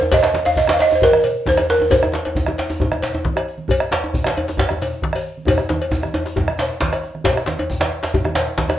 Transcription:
Already playing: C5
0.01 high conga, djembe tone, shekere
0.11 D#5, bombo low, cowbell, djembe slap, low conga, djembe bass, shekere
0.23 bombo rim, djembe slap, djembe tone
0.34 bombo rim, djembe slap, high conga
0.45 F5, cowbell, djembe tone
0.56 D#5, bombo low, djembe slap, shekere
0.67 bombo rim, djembe slap, high conga, djembe tone
0.73 F5
0.79 D#5, cowbell, djembe slap, shekere
0.90 djembe slap, djembe tone, shekere
0.95 C5
1.01 A#4, bombo rim, bombo low, djembe slap, low conga, djembe bass
1.12 bombo rim, high conga
1.24 cowbell, shekere
1.46 C5, bombo low, djembe slap, high conga, djembe tone
1.57 bombo rim, cowbell, djembe tone, shekere
1.69 A#4, djembe slap, shekere
1.79 high conga, djembe tone
1.90 C5, bombo low, cowbell, djembe tone, low conga, djembe bass, shekere
2.02 bombo rim, djembe tone
2.12 bombo rim, djembe slap, high conga
2.15 djembe slap
2.25 cowbell, djembe tone
2.35 bombo low, djembe tone, shekere
2.46 bombo rim, djembe slap, high conga, djembe tone
2.58 cowbell, djembe slap, shekere
2.69 djembe slap, djembe tone, shekere
2.80 bombo rim, bombo low, djembe tone, low conga, djembe bass
2.92 bombo rim, high conga, djembe tone
3.02 cowbell, djembe slap, shekere
3.15 djembe tone
3.24 bombo low, djembe slap, high conga
3.36 bombo rim, cowbell, djembe tone
3.48 shekere
3.58 high conga
3.68 bombo low, cowbell, low conga, djembe bass, shekere
3.80 bombo rim, djembe tone
3.91 bombo rim, djembe slap, high conga
4.04 djembe tone
4.14 bombo low, djembe tone, shekere
4.24 bombo rim, djembe slap, high conga, djembe tone
4.36 cowbell, djembe tone, shekere
4.48 djembe slap, djembe tone, shekere
4.57 bombo rim, bombo low, djembe slap, low conga, djembe bass
4.69 bombo rim, djembe tone, high conga
4.82 cowbell, djembe tone, shekere
5.02 bombo low, djembe slap, high conga
5.13 bombo rim, cowbell, djembe tone, shekere
5.26 shekere
5.37 high conga
5.46 bombo rim, bombo low, cowbell, high conga, djembe tone, djembe bass, low conga, shekere
5.58 bombo rim, djembe tone, high conga, shekere
5.69 djembe slap, djembe tone, high conga, shekere
5.81 cowbell, shekere
5.91 bombo low, djembe tone, shekere
6.03 bombo rim, djembe tone, high conga, shekere
6.14 cowbell, djembe tone
6.25 bombo rim, djembe slap, shekere
6.36 bombo low, djembe tone, djembe bass, low conga
6.48 bombo rim, high conga, shekere
6.58 cowbell, djembe slap, high conga, shekere
6.81 bombo low, djembe slap, high conga, shekere
6.92 bombo rim, cowbell, djembe tone, shekere
7.03 bombo rim, djembe slap, high conga, shekere
7.15 bombo rim, high conga
7.24 bombo low, cowbell, djembe slap, djembe bass, low conga, shekere
7.36 bombo rim, djembe tone
7.46 bombo rim, djembe slap, high conga
7.59 cowbell, djembe tone
7.70 bombo low, djembe tone, shekere
7.80 bombo rim, djembe slap, djembe tone, high conga
7.92 shekere
8.03 djembe slap, shekere
8.14 bombo rim, bombo low, djembe tone, low conga, djembe bass
8.24 bombo rim, djembe tone, high conga
8.35 cowbell, djembe slap, shekere
8.58 bombo low, djembe slap, high conga
8.69 bombo rim, cowbell, djembe tone, shekere

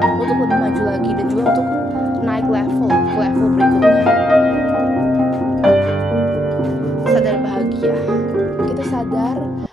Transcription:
0.02 F2 A#5
0.27 C3 G#5
0.50 C4 G5
0.75 C3
0.99 A#2
1.24 C3
1.46 C4 F5
1.71 D4
1.95 C4
2.18 C3
2.42 C4
2.67 C3
2.90 F2 G#5
3.13 C4
3.36 C3
3.60 C4 G5
3.82 A#3 D#5
4.06 C3 F5
4.29 C4 D#5
4.53 D4
4.74 C4
4.96 C3
5.19 C4
5.41 C3
5.64 G2 D5
5.86 D3
6.11 A#3
6.35 D3
6.59 C3
6.82 D3
7.06 A#3 C5
7.32 C4
7.56 A#3
7.82 D3 A#4
8.08 A#3 G#4
8.34 D3 G4
8.59 F2 G#4
8.85 C3
9.11 C4
9.36 C3
9.63 A#2

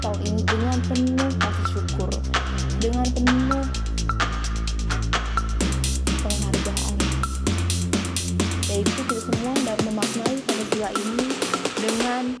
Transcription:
0.02 F2, closed hi-hat, shaker
0.14 closed hi-hat
0.26 closed hi-hat, shaker
0.38 shaker
0.49 clap, closed hi-hat, shaker
0.60 closed hi-hat
0.72 closed hi-hat, shaker
0.84 closed hi-hat, shaker
0.95 closed hi-hat, shaker
1.07 closed hi-hat
1.19 clap, closed hi-hat, shaker
1.30 closed hi-hat, shaker
1.42 clap, closed hi-hat, shaker
1.54 closed hi-hat
1.65 closed hi-hat, high woodblock, shaker
1.77 closed hi-hat, shaker
1.88 C2, closed hi-hat, shaker
2.00 closed hi-hat
2.12 closed hi-hat, shaker
2.24 shaker
2.35 clap, closed hi-hat, shaker
2.47 closed hi-hat
2.58 closed hi-hat, shaker
2.70 closed hi-hat, shaker
2.81 closed hi-hat, shaker
2.93 closed hi-hat
3.05 closed hi-hat, shaker
3.16 closed hi-hat, shaker
3.28 clap, closed hi-hat, shaker
3.40 closed hi-hat
3.51 closed hi-hat, high woodblock, shaker
3.63 closed hi-hat, shaker
3.74 A1, closed hi-hat, shaker
3.86 closed hi-hat
3.98 closed hi-hat, shaker
4.09 high woodblock, shaker
4.21 clap, closed hi-hat, shaker
4.33 closed hi-hat, shaker
4.44 closed hi-hat, shaker
4.56 closed hi-hat, shaker
4.67 closed hi-hat, shaker
4.79 closed hi-hat, shaker
4.91 clap, closed hi-hat, shaker
5.02 closed hi-hat, shaker
5.14 clap, closed hi-hat, shaker
5.26 closed hi-hat
5.37 closed hi-hat, high woodblock, shaker
5.49 closed hi-hat, shaker
5.61 C2, snare, closed hi-hat
5.72 closed hi-hat
5.84 open hi-hat
5.95 closed hi-hat
6.07 snare, closed hi-hat
6.19 closed hi-hat
6.30 open hi-hat
6.42 closed hi-hat
6.54 snare, closed hi-hat
6.65 closed hi-hat
6.77 open hi-hat
6.89 closed hi-hat
7.00 snare, closed hi-hat
7.12 closed hi-hat
7.23 open hi-hat, high woodblock
7.35 closed hi-hat
7.47 F2, snare, closed hi-hat
7.58 closed hi-hat
7.70 open hi-hat
7.82 closed hi-hat
7.93 snare, closed hi-hat
8.05 closed hi-hat
8.16 open hi-hat
8.28 closed hi-hat
8.40 snare, closed hi-hat
8.51 closed hi-hat
8.63 open hi-hat
8.75 closed hi-hat
8.86 snare, closed hi-hat
8.98 closed hi-hat
9.09 open hi-hat, high woodblock
9.21 closed hi-hat
9.33 C2, kick, snare, closed hi-hat
9.44 closed hi-hat
9.56 snare, open hi-hat
9.68 closed hi-hat
9.79 kick, snare, closed hi-hat
9.91 closed hi-hat
10.02 snare, open hi-hat
10.14 closed hi-hat
10.26 kick, snare, closed hi-hat
10.37 closed hi-hat
10.49 snare, open hi-hat
10.61 closed hi-hat
10.72 kick, snare, closed hi-hat
10.84 closed hi-hat
10.95 snare, open hi-hat, high woodblock
11.07 closed hi-hat
11.19 A1, kick, snare, closed hi-hat
11.30 snare, closed hi-hat
11.42 snare, open hi-hat
11.54 snare, closed hi-hat, high woodblock
11.65 kick, snare, closed hi-hat
11.77 snare, closed hi-hat
11.88 snare, open hi-hat
12.00 snare, closed hi-hat

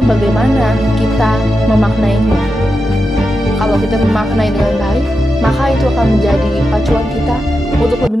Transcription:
Already playing: A3 A4
0.01 A1 A2 A3 C#4 E4 C#5 E5
0.30 A2
0.59 A2
0.87 A2
1.17 A2
1.45 A2
1.74 A2
2.03 A2
2.31 G1 G2 A#3 D4 G4 A#4 D5 G5, taiko
2.60 G2
2.88 G2
3.17 G2 D4 A#4, taiko
3.45 G2 D4 A4
3.74 G2 D4 A#4
4.02 G2 D4 A#4, taiko
4.31 G2 D4 A4
4.59 C2 C3 C4 D4 E4 C5 E5, taiko
4.88 C2
5.17 C2
5.45 C2 C3 D4 C5, taiko
5.73 C2 C3 D4 A#4
6.02 C2 C3 D4 C5
6.30 C2 C3 D4 C5, taiko
6.59 C2 C3 D4 A#4
6.87 D1 D2 D3 A3 D4 F4 A4 D5 F5, taiko
7.17 D2
7.45 D2
7.73 D2 D3 D4 A4, taiko
8.02 D2 D3 D4 G4

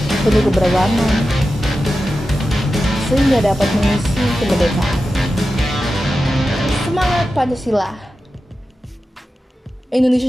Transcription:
0.09 D1 D2, snare, open hi-hat
0.20 D1 D2
0.31 C2 C3, kick, open hi-hat
0.43 muted distorted electric guitar stroke, muted fingered electric bass stroke
0.53 D1 D2, kick, open hi-hat
0.64 F1 F2
0.75 G1 G2, open hi-hat
0.97 D1 D2, snare, open hi-hat
1.08 D1 D2, kick
1.19 D1 D2, open hi-hat
1.30 C2 C3, kick
1.41 D1 D2, kick, open hi-hat
1.63 D1 D2, kick, open hi-hat
1.74 D1 D2
1.85 D1 D2, snare, open hi-hat
2.07 D1 D2, open hi-hat
2.29 D1 D2, kick, open hi-hat
2.40 D1 D2
2.51 G#1 G#2, kick, open hi-hat
2.61 D1 D2
2.73 D1 D2, snare, open hi-hat
2.84 A1 A2, kick
2.96 open hi-hat
3.06 D1 D2
3.17 F1 F2, kick, open hi-hat
3.28 A#1 A#2
3.38 F1 F2, open hi-hat
3.61 F1 F2, snare, open hi-hat
3.72 F1 F2
3.83 D2 D3, kick, open hi-hat
3.94 muted fingered electric bass stroke, muted distorted electric guitar stroke
4.05 F1 F2, kick, open hi-hat
4.15 G1 G2
4.26 A#1 A#2, open hi-hat
4.49 F1 F2, snare, open hi-hat
4.60 F1 F2, kick
4.71 F1 F2, open hi-hat
4.82 D1 D2, kick
4.93 F1 F2, kick, open hi-hat
5.15 F1 F2, kick, open hi-hat
5.26 F1 F2
5.37 F1 F2, snare, open hi-hat
5.59 D2 D3, kick, open hi-hat
5.81 A#1 A#2, snare
5.91 G1 G2, snare
6.03 F1 F2, high tom
6.15 high tom
6.24 C2 C3, mid tom
6.36 mid tom
6.46 G1 G2, floor tom
6.57 C2 C3, floor tom
6.68 D1 D2 A2 D3, kick, snare
7.01 D1 D2 A2 D3, kick, crash

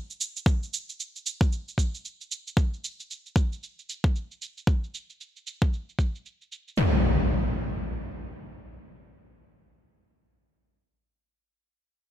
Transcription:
0.10 cabasa
0.21 cabasa
0.36 cabasa
0.46 kick, cabasa
0.63 cabasa
0.74 cabasa
0.89 cabasa
1.00 cabasa
1.16 cabasa
1.26 cabasa
1.41 kick, cabasa
1.52 cabasa
1.68 cabasa
1.78 kick, cabasa
1.94 cabasa
2.05 cabasa
2.21 cabasa
2.32 cabasa
2.47 cabasa
2.57 kick, cabasa
2.74 cabasa
2.84 cabasa
3.00 cabasa
3.11 cabasa
3.26 cabasa
3.36 kick, cabasa
3.52 cabasa
3.63 cabasa
3.79 cabasa
3.89 cabasa
4.04 kick, cabasa
4.16 cabasa
4.31 cabasa
4.42 cabasa
4.57 cabasa
4.67 kick, cabasa
4.84 cabasa
4.94 cabasa
5.10 cabasa
5.21 cabasa
5.36 cabasa
5.47 cabasa
5.62 kick, cabasa
5.73 cabasa
5.89 cabasa
5.99 kick, cabasa
6.15 cabasa
6.26 cabasa
6.41 cabasa
6.52 cabasa
6.68 cabasa
6.77 impact

